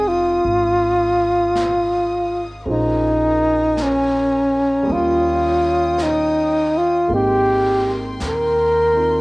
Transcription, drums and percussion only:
0.44 brush sweep
1.55 brush sweep, snare, hi-hat pedal
2.67 brush sweep
3.77 brush sweep, snare, hi-hat pedal
4.88 brush sweep
5.98 brush sweep, snare, hi-hat pedal
7.09 brush sweep
8.20 brush sweep, snare, hi-hat pedal

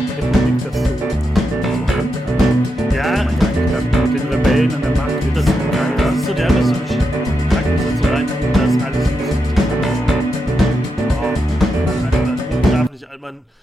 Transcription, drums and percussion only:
0.07 closed hi-hat, cowbell, muted conga
0.21 closed hi-hat
0.34 kick, snare, clap, cowbell, high conga
0.45 closed hi-hat
0.59 closed hi-hat, muted conga
0.73 closed hi-hat
0.85 kick, closed hi-hat, cowbell
0.98 closed hi-hat
1.10 closed hi-hat
1.23 closed hi-hat
1.36 kick, snare, clap, cowbell, high conga
1.48 closed hi-hat
1.62 open hi-hat, high conga
1.74 closed hi-hat
1.88 kick, closed hi-hat, cowbell, muted conga
2.00 closed hi-hat
2.13 closed hi-hat, cowbell, muted conga
2.27 closed hi-hat
2.39 kick, snare, clap, cowbell, high conga
2.51 closed hi-hat
2.65 closed hi-hat, muted conga
2.78 closed hi-hat
2.90 kick, closed hi-hat, cowbell
3.04 closed hi-hat
3.16 closed hi-hat
3.29 snare, closed hi-hat
3.41 kick, snare, clap, cowbell, high conga
3.54 closed hi-hat
3.67 open hi-hat, high conga
3.80 closed hi-hat
3.93 kick, closed hi-hat, cowbell, muted conga
4.05 closed hi-hat
4.17 closed hi-hat, cowbell, muted conga
4.32 closed hi-hat
4.44 kick, snare, clap, cowbell, high conga
4.56 closed hi-hat
4.70 closed hi-hat, muted conga
4.83 closed hi-hat
4.95 kick, closed hi-hat, cowbell
5.09 closed hi-hat
5.21 closed hi-hat, muted conga
5.35 snare, closed hi-hat
5.47 kick, snare, clap, cowbell, high conga
5.59 closed hi-hat
5.72 open hi-hat, high conga
5.85 closed hi-hat
5.99 kick, closed hi-hat, cowbell, muted conga
6.11 closed hi-hat
6.23 closed hi-hat, cowbell, muted conga
6.37 closed hi-hat
6.50 kick, snare, clap, cowbell, high conga
6.61 closed hi-hat
6.74 closed hi-hat, muted conga
6.88 closed hi-hat
7.00 kick, closed hi-hat, cowbell
7.13 closed hi-hat
7.25 closed hi-hat, muted conga, low conga
7.39 closed hi-hat
7.51 kick, snare, clap, cowbell, high conga
7.63 closed hi-hat
7.77 open hi-hat, high conga
7.90 closed hi-hat
8.03 kick, closed hi-hat, cowbell, muted conga
8.16 closed hi-hat
8.28 closed hi-hat, cowbell, muted conga
8.42 closed hi-hat
8.55 kick, snare, clap, cowbell, high conga
8.66 closed hi-hat
8.79 closed hi-hat, muted conga
8.93 closed hi-hat
9.05 kick, closed hi-hat, cowbell
9.19 closed hi-hat
9.31 closed hi-hat
9.44 closed hi-hat
9.57 kick, snare, clap, cowbell, high conga
9.69 closed hi-hat
9.82 open hi-hat, high conga
9.95 closed hi-hat
10.08 kick, closed hi-hat, cowbell, muted conga
10.20 closed hi-hat
10.33 closed hi-hat, cowbell, muted conga
10.47 closed hi-hat
10.59 kick, snare, clap, cowbell, high conga
10.71 closed hi-hat
10.84 closed hi-hat, muted conga
10.98 closed hi-hat
11.10 kick, closed hi-hat, cowbell
11.24 closed hi-hat
11.35 closed hi-hat, muted conga
11.48 snare, closed hi-hat
11.61 kick, snare, clap, cowbell, high conga
11.73 closed hi-hat
11.87 open hi-hat, high conga
11.99 closed hi-hat
12.12 kick, closed hi-hat, cowbell, muted conga
12.25 closed hi-hat
12.37 closed hi-hat, cowbell, muted conga
12.52 closed hi-hat
12.64 kick, snare, clap, cowbell, high conga
12.76 closed hi-hat

